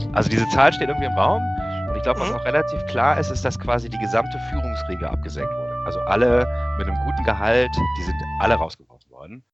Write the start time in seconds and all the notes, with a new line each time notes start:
Already playing: D3 D4
0.10 B1
0.40 A5
0.70 F#5
0.98 F#2
1.58 F#2 E5
1.87 B1 D5
2.76 F#2
3.35 F#2
3.65 B1
3.93 G5
4.23 F#5
4.52 D2 E5
5.12 D2
5.40 B1 D5
6.30 D2 E5
6.88 C#2 G5
7.18 D2 A5
7.78 B5
8.07 D2 A5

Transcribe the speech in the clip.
Also diese Zahl steht irgendwie im Raum und ich glaube, was Mhm. auch relativ klar ist, ist, dass quasi die gesamte Führungsriege abgesägt wurde. Also alle mit einem guten Gehalt, die sind alle rausgeworfen worden.